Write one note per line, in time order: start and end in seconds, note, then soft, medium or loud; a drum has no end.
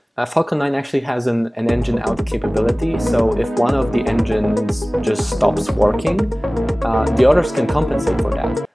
1.69 1.99 G#1 medium
1.69 5.65 G#3 medium
1.69 5.65 B3 medium
1.69 5.65 D#4 medium
1.69 1.76 G#4 medium
1.69 kick loud
1.69 closed hi-hat medium
1.82 1.88 G#4 medium
1.82 closed hi-hat soft
1.94 1.98 B4 medium
2.07 2.14 D#1 medium
2.07 2.13 G#4 medium
2.07 closed hi-hat medium
2.19 2.26 G#4 medium
2.19 kick loud
2.19 closed hi-hat medium
2.32 2.36 B4 medium
2.32 closed hi-hat soft
2.44 2.74 G#1 medium
2.44 2.51 G#4 medium
2.57 2.63 G#4 medium
2.57 closed hi-hat medium
2.69 2.73 B4 medium
2.69 kick loud
2.69 closed hi-hat medium
2.82 2.88 G#4 medium
2.82 closed hi-hat soft
2.94 3.33 A#1 medium
2.94 3.01 G#4 medium
3.07 3.11 B4 medium
3.07 closed hi-hat medium
3.19 3.26 G#4 medium
3.19 kick loud
3.19 closed hi-hat medium
3.32 3.39 G#1 medium
3.32 3.38 G#4 medium
3.32 closed hi-hat soft
3.44 3.48 B4 medium
3.57 3.63 G#4 medium
3.57 closed hi-hat medium
3.69 3.99 G#1 medium
3.69 3.76 G#4 medium
3.69 kick loud
3.69 closed hi-hat medium
3.82 3.86 B4 medium
3.82 closed hi-hat soft
3.94 4.01 G#4 medium
4.07 4.37 G#1 medium
4.07 4.13 G#4 medium
4.07 closed hi-hat medium
4.19 4.23 B4 medium
4.19 kick loud
4.19 closed hi-hat medium
4.32 4.38 G#4 medium
4.32 closed hi-hat soft
4.44 4.52 G#1 medium
4.44 4.51 G#4 medium
4.57 4.61 B4 medium
4.57 closed hi-hat medium
4.69 4.76 G#4 medium
4.69 kick loud
4.69 closed hi-hat medium
4.82 4.88 G#4 medium
4.82 closed hi-hat soft
4.94 5.02 G#1 medium
4.94 4.98 B4 medium
5.07 5.13 G#4 medium
5.07 closed hi-hat medium
5.19 5.26 G#4 medium
5.19 kick loud
5.19 closed hi-hat medium
5.32 5.62 D#1 medium
5.32 5.36 B4 medium
5.32 closed hi-hat soft
5.44 5.51 G#4 medium
5.57 5.63 G#4 medium
5.57 closed hi-hat medium
5.69 5.99 A#1 medium
5.69 8.65 C#3 medium
5.69 8.65 A#3 medium
5.69 8.65 E4 medium
5.69 5.73 C#5 medium
5.69 kick loud
5.69 closed hi-hat medium
5.82 5.88 A#4 medium
5.82 closed hi-hat soft
5.94 6.01 A#4 medium
6.07 6.14 G#1 medium
6.07 6.11 C#5 medium
6.07 closed hi-hat medium
6.19 6.26 A#4 medium
6.19 kick loud
6.19 closed hi-hat medium
6.32 6.38 A#4 medium
6.32 closed hi-hat soft
6.44 6.74 A#1 medium
6.44 6.48 C#5 medium
6.57 6.63 A#4 medium
6.57 closed hi-hat medium
6.69 6.76 A#4 medium
6.69 kick loud
6.69 closed hi-hat medium
6.82 6.85 C#5 medium
6.82 closed hi-hat soft
6.94 7.33 C#2 medium
6.94 7.01 A#4 medium
7.07 7.13 A#4 medium
7.07 closed hi-hat medium
7.19 7.23 C#5 medium
7.19 kick loud
7.19 closed hi-hat soft
7.32 7.39 A#1 medium
7.32 7.38 A#4 medium
7.32 closed hi-hat soft
7.44 7.51 A#4 medium
7.57 7.61 C#5 medium
7.57 closed hi-hat medium
7.69 7.99 A#1 medium
7.69 7.76 A#4 medium
7.69 kick loud
7.69 closed hi-hat medium
7.82 7.88 A#4 medium
7.82 closed hi-hat soft
7.94 7.98 C#5 medium
8.07 8.37 A#1 medium
8.07 8.13 A#4 medium
8.07 closed hi-hat medium
8.19 8.26 A#4 medium
8.19 kick loud
8.19 closed hi-hat medium
8.32 8.36 C#5 medium
8.32 closed hi-hat soft
8.44 8.52 A#1 medium
8.44 8.51 A#4 medium
8.57 8.63 A#4 medium
8.57 closed hi-hat medium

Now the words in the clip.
uh, Falcon 9 actually has an, an engine out capability, so if one of the engines just stops working, uh, the others can compensate for that.